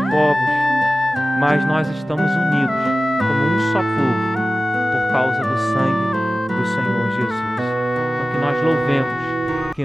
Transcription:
Already playing: C3 G3 C5
0.09 C4 A5
0.47 D4
0.81 C4
1.15 C3 G5
1.49 G3
1.84 C4
2.18 G3 F#5
2.52 A3
2.68 E5
2.85 C4
3.20 A2 B4
3.58 A3
3.79 A4
3.98 F#3
4.35 A3 F#5
4.74 B3
5.09 A3
5.42 A2 D5
5.79 F#3
6.13 A3 C5
6.49 F#3 B4
6.85 G3
7.21 A3
7.31 A4
7.57 B2 F#4
7.96 D#3
8.34 B3
8.71 D#3
9.10 E3
9.48 D#3

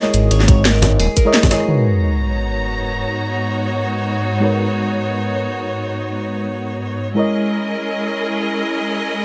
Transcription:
Already playing: G#3 E4 G#4 A#4 C#5
0.00 D#5
0.14 G#1, closed hi-hat, ride, cabasa
0.31 G#1 C#5, closed hi-hat, ride
0.40 snare
0.48 C#5, kick, closed hi-hat, ride, cabasa
0.57 G#1
0.65 A#4, snare, closed hi-hat, ride
0.74 cross-stick, snare
0.82 snare, closed hi-hat, ride, high conga, cabasa
0.99 D#1 G#4, closed hi-hat, open hi-hat
1.17 A#4, kick, closed hi-hat, ride, cabasa
1.25 G#3 E4 A#4 C#5 D#5
1.34 snare, closed hi-hat, ride
1.43 kick, snare, ride, high conga
1.50 G#3 E4 G#4 A#4 C#5 D#5, cross-stick, snare, closed hi-hat, ride, cabasa
1.60 cross-stick
1.66 G#2 G#3 B3 D#4 F#4 A#4 B4 C#5 A#5, sub drop
1.70 C#5
4.40 G#3 D#4 F#4 A#4 B4
4.45 C#5
7.14 G#3 C#4 E4 G#4 A#4 C#5 D#5
7.19 D#5

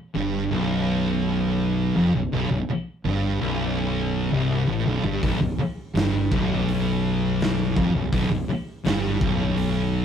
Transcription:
0.14 G1 G2
0.51 B0 B1
1.95 F1 F2
2.14 B0 B1
2.32 B0 B1
2.50 B0 B1
2.69 muted fingered electric bass stroke, muted distorted electric guitar stroke
3.04 G1 G2
3.41 B0 B1
4.32 C1 C2
4.68 A1 A2
4.85 B0 B1
5.03 G1 G2
5.23 B0 B1, kick, open hi-hat
5.40 B0 B1
5.57 muted fingered electric bass stroke, muted distorted electric guitar stroke
5.94 G1 G2, snare, open hi-hat
6.32 B0 B1, kick
6.68 open hi-hat
7.40 snare, open hi-hat
7.76 F1 F2, kick
7.94 B0 B1
8.12 B0 B1, kick, open hi-hat
8.30 B0 B1
8.48 muted distorted electric guitar stroke, muted fingered electric bass stroke
8.84 G1 G2, snare, open hi-hat
9.05 snare
9.21 B0 B1, kick
9.57 open hi-hat

